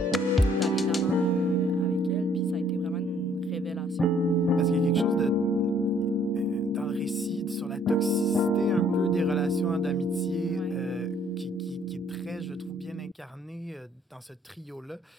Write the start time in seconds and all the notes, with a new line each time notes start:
Already playing: D4 F#4 A#4 C5 D5
0.12 G3 C4 D4 E4 B4, finger snap, closed hi-hat
0.16 B4
0.38 G4, kick
0.60 G3 C4 D4 E4, closed hi-hat
0.64 G4
0.78 closed hi-hat
0.94 closed hi-hat
1.08 F#3 B3 C#4 D#4
1.13 A#4
3.99 F3 C4 C#4 D#4
4.03 A4
4.48 F3 C4 C#4 D#4
4.52 A4
4.96 G#3 A#3 C#4 F4
5.00 A#4
7.86 G#3 B3 D4 F4 A#4
8.34 G#3 B3 D4 F4
8.39 A#4
8.77 F#3
8.81 C#4
8.85 D#4 F4
8.93 A#4